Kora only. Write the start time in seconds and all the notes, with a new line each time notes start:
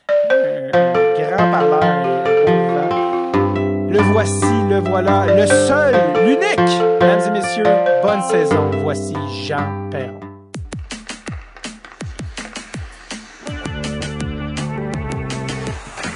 0.74 F3
0.95 D5
1.38 F3 C5
1.81 F3 F4
2.25 D5
2.47 F3
2.91 C4
3.33 G2
3.55 E5
3.98 G2 D5
4.42 G2 G4
4.86 E5
5.07 G2
5.51 D3
5.94 F3
6.15 D5
6.58 F3 C5
7.01 F3 F4
7.43 D5
7.65 F3
8.08 C4
8.51 G2
8.72 E5
9.15 G2
9.58 G2 G4
10.01 E5
10.22 G2
10.65 D3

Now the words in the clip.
un, grand parleur, un, bon vivant. Le voici, le voilà, le seul, l'unique. Mesdames et messieurs, bonne saison. Voici Jean Perron.